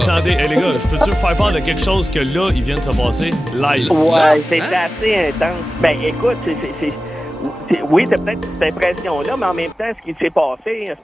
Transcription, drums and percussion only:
0.02 cross-stick loud
0.02 open hi-hat medium
0.02 shaker loud
0.16 cross-stick loud
0.16 shaker medium
0.29 kick loud
0.29 shaker medium
0.44 cross-stick loud
0.44 shaker medium
0.57 open hi-hat medium
0.57 shaker medium
0.72 shaker medium
0.84 kick loud
0.84 shaker medium
0.99 shaker medium
1.12 cross-stick medium
1.12 open hi-hat medium
1.12 shaker loud
1.27 shaker medium
1.39 kick loud
1.39 shaker medium
1.55 shaker medium
1.67 open hi-hat medium
1.67 shaker medium
1.82 cross-stick loud
1.82 shaker medium
1.94 kick loud
1.94 shaker medium
2.09 shaker medium
2.22 open hi-hat medium
2.22 shaker loud
2.36 shaker medium
2.49 kick loud
2.49 shaker medium
2.65 shaker medium
2.77 cross-stick loud
2.77 open hi-hat medium
2.77 shaker medium
2.92 snare medium
2.92 shaker medium
3.04 kick loud
3.04 shaker medium
3.19 snare medium
3.19 shaker medium
3.32 cross-stick medium
3.32 snare medium
3.32 mid tom loud
3.32 open hi-hat medium
3.32 shaker loud
3.47 cross-stick loud
3.47 shaker medium
3.60 shaker medium
3.75 shaker medium
3.87 shaker medium
4.02 shaker medium
4.14 shaker medium
4.30 shaker medium
4.42 shaker medium
4.56 shaker medium
4.70 shaker medium
4.85 shaker medium
4.97 shaker medium
5.12 shaker soft
5.24 shaker medium
5.39 shaker medium
5.52 shaker medium
5.67 shaker soft
5.80 shaker medium
5.95 shaker medium
6.08 shaker medium
6.22 shaker medium
6.34 shaker medium
6.50 shaker medium
6.62 shaker medium
6.77 shaker medium
6.90 shaker medium
7.05 shaker medium
7.17 shaker medium
7.33 shaker soft
7.44 shaker medium
7.60 shaker medium
7.72 shaker medium
7.88 shaker soft
8.00 shaker medium
8.15 shaker medium
8.28 shaker medium
8.43 cross-stick medium
8.43 shaker medium
8.54 shaker medium
8.70 shaker medium
8.82 cross-stick loud
8.82 shaker medium
8.97 cross-stick medium
8.97 shaker medium
9.10 shaker medium
9.25 cross-stick medium
9.25 shaker medium
9.38 shaker medium
9.53 shaker medium
9.64 shaker medium

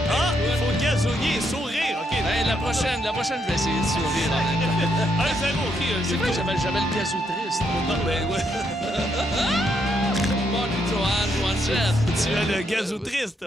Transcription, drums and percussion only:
0.06 kick loud
0.06 crash medium
0.74 kick medium
0.74 crash medium
1.09 kick loud
1.44 snare loud
1.44 crash medium
2.12 kick loud
2.12 crash medium
2.46 kick medium
2.81 kick loud
2.81 crash medium
3.49 kick loud
3.49 crash medium
3.83 kick loud
4.17 snare loud
4.17 crash medium
4.86 crash medium
5.21 kick loud
5.21 crash medium
5.55 kick loud
5.55 crash medium
6.24 kick medium
6.24 crash soft
6.58 kick medium
6.92 snare loud
6.92 crash medium
7.61 kick loud
7.61 crash medium
7.95 kick medium
8.29 snare medium
8.47 snare medium
8.81 snare medium
8.98 snare medium
9.33 snare medium
9.50 snare medium
9.67 kick loud
9.85 snare medium
10.03 snare medium
10.37 snare loud
10.53 snare medium
10.71 snare loud
10.88 snare medium
11.04 kick loud
11.04 crash loud
11.04 crash medium
11.74 crash medium
12.08 kick loud
12.43 snare loud
12.43 crash medium

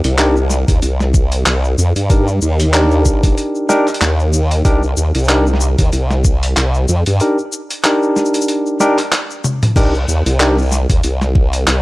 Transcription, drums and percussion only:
0.04 closed hi-hat medium
0.04 shaker soft
0.18 clap loud
0.18 closed hi-hat medium
0.18 shaker soft
0.37 shaker soft
0.50 snare soft
0.50 shaker medium
0.68 kick loud
0.68 closed hi-hat medium
0.68 shaker soft
0.82 closed hi-hat soft
0.82 shaker soft
1.00 snare soft
1.00 shaker soft
1.14 kick loud
1.14 shaker medium
1.32 closed hi-hat medium
1.32 shaker soft
1.46 clap loud
1.46 closed hi-hat soft
1.46 shaker soft
1.64 shaker soft
1.78 shaker medium
1.96 closed hi-hat medium
1.96 shaker soft
2.10 kick loud
2.10 closed hi-hat soft
2.10 shaker soft
2.27 shaker soft
2.41 shaker medium
2.60 closed hi-hat medium
2.60 shaker soft
2.74 clap loud
2.74 closed hi-hat medium
2.74 shaker soft
2.91 shaker soft
3.05 kick medium
3.05 shaker medium
3.23 kick loud
3.23 closed hi-hat medium
3.23 shaker soft
3.38 closed hi-hat medium
3.38 shaker soft
3.55 shaker soft
3.69 snare soft
3.69 shaker medium
3.87 clap soft
3.87 shaker soft
3.94 closed hi-hat medium
4.01 clap loud
4.01 closed hi-hat medium
4.01 shaker soft
4.19 shaker soft
4.33 shaker medium
4.51 closed hi-hat medium
4.51 shaker soft
4.65 kick loud
4.65 closed hi-hat soft
4.65 shaker soft
4.83 shaker soft
4.97 shaker medium
5.15 closed hi-hat medium
5.15 shaker soft
5.18 shaker soft
5.24 shaker soft
5.29 clap loud
5.29 closed hi-hat medium
5.29 shaker soft
5.47 shaker soft
5.54 snare soft
5.60 shaker medium
5.79 kick loud
5.79 closed hi-hat medium
5.79 shaker soft
5.93 closed hi-hat medium
5.93 shaker soft
6.11 snare medium
6.11 shaker soft
6.24 kick loud
6.24 shaker medium
6.43 closed hi-hat medium
6.43 shaker soft
6.57 clap loud
6.57 closed hi-hat medium
6.57 shaker soft
6.74 shaker soft
6.88 shaker medium
7.06 closed hi-hat medium
7.06 shaker soft
7.20 closed hi-hat medium
7.20 shaker soft
7.38 shaker soft
7.52 shaker medium
7.70 closed hi-hat medium
7.70 shaker soft
7.84 clap loud
7.84 closed hi-hat medium
7.84 shaker soft
8.03 shaker soft
8.16 snare soft
8.16 shaker soft
8.25 shaker soft
8.34 closed hi-hat medium
8.34 shaker medium
8.41 shaker medium
8.48 closed hi-hat medium
8.48 shaker soft
8.66 shaker soft
8.80 snare soft
8.80 shaker medium
8.98 clap soft
8.98 closed hi-hat medium
8.98 shaker soft
9.12 clap loud
9.12 closed hi-hat medium
9.12 shaker soft
9.30 shaker soft
9.44 high tom medium
9.44 shaker medium
9.63 closed hi-hat medium
9.63 mid tom medium
9.63 shaker soft
9.76 kick loud
9.76 closed hi-hat medium
9.76 crash medium
9.76 shaker soft
9.94 shaker soft
10.09 shaker medium
10.26 closed hi-hat medium
10.26 shaker soft
10.40 clap loud
10.40 closed hi-hat medium
10.40 shaker soft
10.58 shaker soft
10.62 shaker soft
10.65 shaker soft
10.68 snare soft
10.68 shaker soft
10.72 shaker medium
10.90 kick loud
10.90 closed hi-hat medium
10.90 shaker soft
11.04 closed hi-hat medium
11.04 shaker soft
11.21 snare medium
11.21 shaker soft
11.35 kick loud
11.53 closed hi-hat medium
11.53 shaker soft
11.67 clap loud
11.67 closed hi-hat medium
11.67 shaker soft

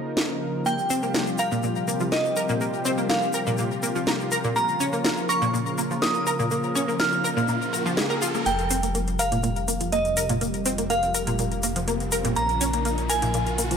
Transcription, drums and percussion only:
0.17 snare loud
0.66 shaker soft
0.79 shaker soft
0.90 shaker medium
1.03 shaker soft
1.14 snare loud
1.14 shaker soft
1.27 shaker soft
1.38 shaker medium
1.52 shaker soft
1.63 shaker soft
1.75 shaker soft
1.88 shaker medium
2.00 shaker soft
2.12 snare loud
2.12 shaker soft
2.25 shaker soft
2.36 shaker medium
2.49 shaker soft
2.61 shaker soft
2.74 shaker soft
2.85 shaker medium
2.98 shaker soft
3.10 snare loud
3.10 shaker soft
3.22 shaker soft
3.33 shaker medium
3.47 shaker soft
3.58 shaker soft
3.71 shaker soft
3.83 shaker medium
3.96 shaker soft
4.07 snare loud
4.07 shaker soft
4.20 shaker soft
4.32 shaker medium
4.44 shaker soft
4.56 shaker soft
4.68 shaker soft
4.80 shaker medium
4.93 shaker soft
5.04 snare loud
5.04 shaker soft
5.17 shaker soft
5.30 shaker medium
5.42 shaker soft
5.54 shaker soft
5.66 shaker soft
5.78 shaker medium
5.91 shaker soft
6.02 snare loud
6.02 shaker soft
6.14 shaker soft
6.27 shaker medium
6.40 shaker soft
6.51 shaker medium
6.63 shaker soft
6.76 shaker medium
6.89 shaker soft
6.99 snare loud
6.99 shaker soft
7.12 shaker soft
7.25 shaker medium
7.37 shaker soft
7.48 shaker soft
7.62 shaker soft
7.74 shaker medium
7.86 shaker soft
7.97 snare loud
7.97 shaker soft
8.10 shaker soft
8.22 shaker medium
8.34 shaker soft
8.46 closed hi-hat medium
8.46 shaker soft
8.59 closed hi-hat soft
8.59 shaker soft
8.70 open hi-hat loud
8.70 shaker medium
8.83 closed hi-hat medium
8.83 shaker soft
8.95 closed hi-hat soft
8.95 shaker soft
9.07 closed hi-hat soft
9.07 shaker soft
9.19 open hi-hat loud
9.19 shaker medium
9.32 closed hi-hat soft
9.32 shaker soft
9.43 closed hi-hat medium
9.43 shaker soft
9.56 closed hi-hat soft
9.56 shaker soft
9.68 open hi-hat medium
9.68 shaker medium
9.80 closed hi-hat medium
9.80 shaker soft
9.92 closed hi-hat medium
9.92 shaker soft
10.05 closed hi-hat soft
10.05 shaker soft
10.17 open hi-hat loud
10.17 shaker medium
10.29 closed hi-hat medium
10.29 shaker soft
10.41 closed hi-hat medium
10.41 shaker medium
10.54 closed hi-hat soft
10.54 shaker soft
10.66 open hi-hat loud
10.66 shaker medium
10.78 closed hi-hat medium
10.78 shaker soft
10.90 closed hi-hat soft
10.90 shaker medium
11.03 closed hi-hat soft
11.03 shaker soft
11.14 open hi-hat loud
11.14 shaker loud
11.27 closed hi-hat soft
11.27 shaker soft
11.39 closed hi-hat medium
11.39 shaker medium
11.52 closed hi-hat soft
11.52 shaker soft
11.63 open hi-hat loud
11.63 shaker medium
11.76 closed hi-hat medium
11.76 shaker soft
11.88 closed hi-hat medium
11.88 shaker medium
12.00 closed hi-hat soft
12.00 shaker soft
12.12 open hi-hat loud
12.12 shaker medium
12.25 closed hi-hat soft
12.25 shaker soft
12.36 closed hi-hat soft
12.36 shaker medium
12.49 closed hi-hat soft
12.49 shaker soft
12.61 open hi-hat loud
12.61 shaker medium
12.73 closed hi-hat medium
12.73 shaker soft
12.85 closed hi-hat soft
12.85 shaker medium
12.98 closed hi-hat soft
12.98 shaker soft
13.10 open hi-hat loud
13.10 shaker loud
13.22 closed hi-hat soft
13.22 shaker soft
13.34 closed hi-hat soft
13.34 shaker soft
13.47 closed hi-hat soft
13.47 shaker soft
13.58 open hi-hat loud
13.58 shaker medium
13.71 closed hi-hat soft
13.71 shaker soft

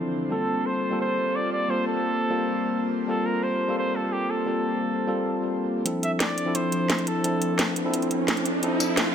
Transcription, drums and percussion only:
5.86 closed hi-hat medium
6.03 closed hi-hat medium
6.20 snare loud
6.20 closed hi-hat medium
6.38 closed hi-hat medium
6.55 closed hi-hat medium
6.72 closed hi-hat medium
6.90 snare loud
6.90 closed hi-hat medium
6.99 closed hi-hat soft
7.07 closed hi-hat medium
7.24 closed hi-hat medium
7.42 closed hi-hat medium
7.59 snare loud
7.59 closed hi-hat medium
7.76 closed hi-hat medium
7.94 closed hi-hat medium
8.02 closed hi-hat soft
8.11 closed hi-hat medium
8.28 snare loud
8.28 closed hi-hat medium
8.37 closed hi-hat soft
8.46 closed hi-hat medium
8.63 closed hi-hat medium
8.80 cross-stick soft
8.80 closed hi-hat medium
8.80 tambourine medium
8.97 snare loud
8.97 closed hi-hat medium

